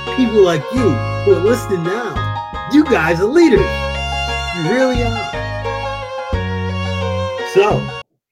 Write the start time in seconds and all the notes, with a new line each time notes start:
Already playing: C#2 C#5
0.07 F#4 A#4 C#5 F#5
0.25 A#4 C#5 F#5
0.45 C5
0.60 A#4 C#5 F#5
0.76 G#1 F4 G#4 C#5 F5
1.30 G#4 C#5 F5
1.46 F4 G#4 C#5 F5
1.84 F4 G#4 C#5 F5
2.16 G#1 C5 D#5 G#5 A#5
2.35 D#5 G#5 A#5
2.53 D#2 C5 D#5 G#5 A#5
2.85 C5 D#5 G#5 A#5
3.05 D#5 G#5 A#5
3.41 D#5 G#5 A#5
3.56 C#2 A#4 C#5 F5 G#5
3.95 F5
4.12 C#5 F5 G#5
4.27 A#4 C#5 F5 G#5
4.64 A#4 C#5 F5 F#5 G#5
4.80 C#5 F5 G#5
4.94 G#1 F5
5.15 C#5 F5 G#5
5.33 G#1 A#4 C#5 D#5 F5 G#5
5.64 A#4 C#5 F5 G#5
5.83 C#5 F5 G#5
6.02 C5
6.18 C#5 F5 G#5
6.33 F#2 F#4 A#4 C#5 F#5
6.70 C#5
6.85 A#4 C#5 F#5
7.01 F#4 A#4 C5 F#5
7.38 F#4 A#4 C#5 F#5
7.54 A#4 C#5 F#5
7.69 C#2 C#5
7.88 A#4 C#5 F#5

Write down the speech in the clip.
People like you who are listening now. You guys are leaders. You really are. So,